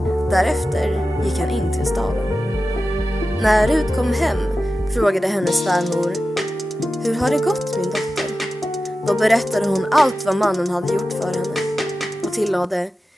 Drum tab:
CC |--------------------------------|--------------------------------|--------------------------------|x-------------------------------|
HH |--------------------------------|--------------------------------|--------------------------------|x-x-xxxxx-x-x---x-x-x-x-x-x-x---|
CP |--------------------------------|--------------------------------|--------------------------------|----------------x---------------|
SD |--------------------------------|--------------------------------|--------------------------------|----------------o---------------|

CC |--------------------------------|--------------------------------|--------------------------------|
HH |x-x-xxxxx-x-o---x-x-x-x-x-x-x---|x-x-xxxxx-x-x---x-x-x-x-x-x-x---|x-x-x-x-x-x-o---x-x-x-x-x-x-x---|
CP |------------x---x---x-----------|----------------x---------------|------------x---x---x-----------|
SD |------------o---o---o-----------|----------------o---------------|------------o---o---o-----------|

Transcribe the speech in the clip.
Därefter gick han in till staden. När Rut kom hem frågade hennes svärmor Hur har det gått min dotter? Då berättade hon allt vad mannen hade gjort för henne och tillade